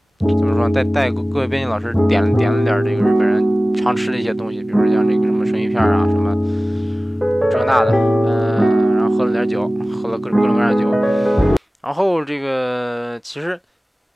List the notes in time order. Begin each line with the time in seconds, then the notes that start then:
0.21 F#2 A3 C#4 D#4
0.26 G#4
1.94 F#2 A3 C#4 D#4
1.99 G#4
2.32 A2 B3 C4
2.36 E4 G4
3.00 G#3 B3 D#4
3.05 F#4
4.73 G#3 B3 D#4
4.78 F#4
5.79 F#2 A3 C#4 D#4
5.84 G#4
7.21 G#4 B4
7.41 A4 C#5
7.54 B4 D#5
7.76 A4 C#5
7.88 A2 B3 C4 E4
7.93 G4
8.57 G#3 B3 D#4
8.62 F#4
10.33 G#3 B3 D#4
10.38 G#4
10.70 G#4 B4
10.93 B4 D#5
11.03 C#5
11.26 G#4 B4
11.37 F#1 F#2 D#3 F#3 A3 C#4 F#4
11.41 D#4 G#4